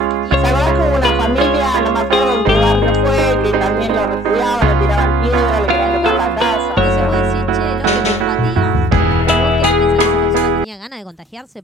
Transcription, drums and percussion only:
7.86 snare
8.04 snare
8.38 mid tom
8.56 mid tom
8.74 floor tom
8.92 kick, crash
9.28 closed hi-hat
9.64 closed hi-hat
10.00 cross-stick, closed hi-hat
10.36 closed hi-hat

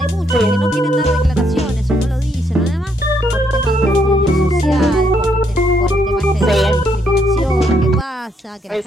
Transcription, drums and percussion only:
0.08 closed hi-hat
0.28 open hi-hat
0.40 open hi-hat
0.72 closed hi-hat
0.93 open hi-hat
1.04 snare, open hi-hat
1.25 kick
1.37 closed hi-hat
1.57 snare
1.69 open hi-hat
2.01 closed hi-hat
2.22 open hi-hat
2.34 open hi-hat
2.66 closed hi-hat
2.87 open hi-hat
2.98 open hi-hat
3.30 closed hi-hat
3.51 open hi-hat
3.63 open hi-hat
3.95 closed hi-hat
4.27 open hi-hat
4.59 closed hi-hat
4.71 snare
4.81 snare
4.92 open hi-hat
5.24 closed hi-hat
5.44 open hi-hat
5.56 open hi-hat
5.88 closed hi-hat
6.20 open hi-hat
6.52 closed hi-hat
6.73 open hi-hat
6.85 open hi-hat
7.17 closed hi-hat
7.37 open hi-hat
7.60 snare
7.71 high tom
7.82 floor tom
7.93 floor tom

